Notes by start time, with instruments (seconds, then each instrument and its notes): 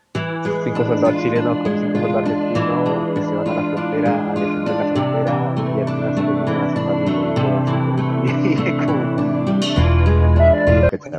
0.15 steel-string acoustic guitar E3
0.45 steel-string acoustic guitar G#3
0.75 steel-string acoustic guitar D4
1.05 steel-string acoustic guitar F4
1.35 steel-string acoustic guitar D4
1.65 steel-string acoustic guitar G#3
1.95 steel-string acoustic guitar F4
2.25 steel-string acoustic guitar D4
2.55 steel-string acoustic guitar E3
2.86 steel-string acoustic guitar G#3
3.16 steel-string acoustic guitar D4
3.46 steel-string acoustic guitar F4
3.77 steel-string acoustic guitar D4
4.05 steel-string acoustic guitar G#3
4.36 steel-string acoustic guitar F4
4.66 steel-string acoustic guitar D4
4.95 steel-string acoustic guitar C3
5.27 steel-string acoustic guitar E3
5.57 steel-string acoustic guitar A3
5.87 steel-string acoustic guitar D4
6.17 steel-string acoustic guitar A3
6.47 steel-string acoustic guitar E3
6.76 steel-string acoustic guitar D4
7.07 steel-string acoustic guitar A3
7.36 steel-string acoustic guitar C3
7.67 steel-string acoustic guitar E3
7.98 steel-string acoustic guitar A3
8.27 steel-string acoustic guitar D4
8.58 steel-string acoustic guitar A3
8.88 steel-string acoustic guitar E3
9.18 steel-string acoustic guitar D4
9.47 steel-string acoustic guitar G3
9.61 steel-string acoustic guitar A3
9.76 fretless electric bass E1, steel-string acoustic guitar E3 F4
10.06 steel-string acoustic guitar G#3
10.36 steel-string acoustic guitar D4, soft synth lead E5
10.53 soft synth lead D5
10.67 fretless electric bass E1, steel-string acoustic guitar F4
10.83 soft synth lead C5